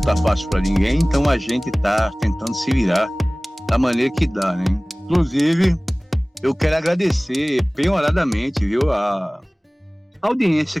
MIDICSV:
0, 0, Header, 1, 5, 480
1, 0, Start_track
1, 0, Key_signature, -6, "minor"
1, 0, Tempo, 487805
1, 1229, Time_signature, 4, 2, 24, 8
1, 9748, End_track
2, 0, Start_track
2, 0, Title_t, "Ambient pad"
2, 0, Program_c, 0, 92
2, 0, Note_on_c, 0, 63, 70
2, 0, Note_on_c, 0, 70, 72
2, 0, Note_on_c, 0, 78, 91
2, 0, Note_on_c, 0, 82, 85
2, 5068, Note_off_c, 0, 70, 0
2, 5069, Note_off_c, 0, 63, 0
2, 5069, Note_off_c, 0, 78, 0
2, 5069, Note_off_c, 0, 82, 0
2, 9748, End_track
3, 0, Start_track
3, 0, Title_t, "Synth texture"
3, 0, Program_c, 1, 99
3, 0, Note_on_c, 1, 63, 86
3, 0, Note_on_c, 1, 75, 88
3, 1240, Note_off_c, 1, 63, 0
3, 1240, Note_off_c, 1, 75, 0
3, 9748, End_track
4, 0, Start_track
4, 0, Title_t, "Analog synth bass"
4, 0, Program_c, 2, 38
4, 29, Note_on_c, 2, 39, 78
4, 331, Note_off_c, 2, 39, 0
4, 509, Note_on_c, 2, 27, 99
4, 811, Note_off_c, 2, 27, 0
4, 879, Note_on_c, 2, 34, 96
4, 1172, Note_off_c, 2, 34, 0
4, 9748, End_track
5, 0, Start_track
5, 0, Title_t, "Drums"
5, 29, Note_on_c, 9, 47, 88
5, 30, Note_on_c, 9, 42, 92
5, 128, Note_off_c, 9, 42, 0
5, 128, Note_off_c, 9, 47, 0
5, 160, Note_on_c, 9, 48, 77
5, 161, Note_on_c, 9, 82, 48
5, 258, Note_off_c, 9, 48, 0
5, 259, Note_off_c, 9, 82, 0
5, 269, Note_on_c, 9, 36, 118
5, 368, Note_off_c, 9, 36, 0
5, 509, Note_on_c, 9, 36, 62
5, 510, Note_on_c, 9, 42, 90
5, 608, Note_off_c, 9, 36, 0
5, 608, Note_off_c, 9, 42, 0
5, 640, Note_on_c, 9, 82, 47
5, 738, Note_off_c, 9, 82, 0
5, 749, Note_on_c, 9, 36, 118
5, 847, Note_off_c, 9, 36, 0
5, 880, Note_on_c, 9, 82, 26
5, 979, Note_off_c, 9, 82, 0
5, 990, Note_on_c, 9, 42, 91
5, 1088, Note_off_c, 9, 42, 0
5, 1119, Note_on_c, 9, 82, 47
5, 1218, Note_off_c, 9, 82, 0
5, 1229, Note_on_c, 9, 36, 109
5, 1328, Note_off_c, 9, 36, 0
5, 1469, Note_on_c, 9, 42, 88
5, 1568, Note_off_c, 9, 42, 0
5, 1600, Note_on_c, 9, 42, 35
5, 1698, Note_off_c, 9, 42, 0
5, 1709, Note_on_c, 9, 36, 110
5, 1807, Note_off_c, 9, 36, 0
5, 1949, Note_on_c, 9, 36, 60
5, 1949, Note_on_c, 9, 42, 92
5, 2047, Note_off_c, 9, 36, 0
5, 2047, Note_off_c, 9, 42, 0
5, 2189, Note_on_c, 9, 36, 114
5, 2287, Note_off_c, 9, 36, 0
5, 2429, Note_on_c, 9, 42, 88
5, 2528, Note_off_c, 9, 42, 0
5, 2669, Note_on_c, 9, 36, 115
5, 2767, Note_off_c, 9, 36, 0
5, 2909, Note_on_c, 9, 42, 88
5, 3007, Note_off_c, 9, 42, 0
5, 3149, Note_on_c, 9, 36, 104
5, 3247, Note_off_c, 9, 36, 0
5, 3389, Note_on_c, 9, 42, 84
5, 3487, Note_off_c, 9, 42, 0
5, 3519, Note_on_c, 9, 42, 34
5, 3617, Note_off_c, 9, 42, 0
5, 3628, Note_on_c, 9, 36, 104
5, 3727, Note_off_c, 9, 36, 0
5, 3868, Note_on_c, 9, 42, 84
5, 3967, Note_off_c, 9, 42, 0
5, 4108, Note_on_c, 9, 36, 108
5, 4207, Note_off_c, 9, 36, 0
5, 4348, Note_on_c, 9, 42, 85
5, 4446, Note_off_c, 9, 42, 0
5, 4588, Note_on_c, 9, 36, 108
5, 4687, Note_off_c, 9, 36, 0
5, 4829, Note_on_c, 9, 42, 84
5, 4927, Note_off_c, 9, 42, 0
5, 5068, Note_on_c, 9, 36, 101
5, 5166, Note_off_c, 9, 36, 0
5, 5309, Note_on_c, 9, 42, 82
5, 5407, Note_off_c, 9, 42, 0
5, 5439, Note_on_c, 9, 42, 33
5, 5538, Note_off_c, 9, 42, 0
5, 5548, Note_on_c, 9, 36, 102
5, 5646, Note_off_c, 9, 36, 0
5, 5788, Note_on_c, 9, 36, 54
5, 5789, Note_on_c, 9, 42, 85
5, 5887, Note_off_c, 9, 36, 0
5, 5887, Note_off_c, 9, 42, 0
5, 6028, Note_on_c, 9, 36, 109
5, 6127, Note_off_c, 9, 36, 0
5, 6269, Note_on_c, 9, 42, 84
5, 6367, Note_off_c, 9, 42, 0
5, 6508, Note_on_c, 9, 36, 105
5, 6607, Note_off_c, 9, 36, 0
5, 6749, Note_on_c, 9, 42, 78
5, 6848, Note_off_c, 9, 42, 0
5, 6989, Note_on_c, 9, 36, 104
5, 7087, Note_off_c, 9, 36, 0
5, 7229, Note_on_c, 9, 42, 82
5, 7327, Note_off_c, 9, 42, 0
5, 7360, Note_on_c, 9, 42, 33
5, 7458, Note_off_c, 9, 42, 0
5, 7469, Note_on_c, 9, 36, 103
5, 7567, Note_off_c, 9, 36, 0
5, 7709, Note_on_c, 9, 36, 53
5, 7709, Note_on_c, 9, 42, 83
5, 7807, Note_off_c, 9, 36, 0
5, 7808, Note_off_c, 9, 42, 0
5, 7949, Note_on_c, 9, 36, 107
5, 8047, Note_off_c, 9, 36, 0
5, 8189, Note_on_c, 9, 36, 55
5, 8189, Note_on_c, 9, 42, 85
5, 8287, Note_off_c, 9, 36, 0
5, 8287, Note_off_c, 9, 42, 0
5, 8429, Note_on_c, 9, 36, 109
5, 8527, Note_off_c, 9, 36, 0
5, 8669, Note_on_c, 9, 36, 107
5, 8767, Note_off_c, 9, 36, 0
5, 9748, End_track
0, 0, End_of_file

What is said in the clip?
tá fácil para ninguém, então a gente tá tentando se virar da maneira que dá, né? Inclusive, eu quero agradecer penhoradamente, viu, a audiência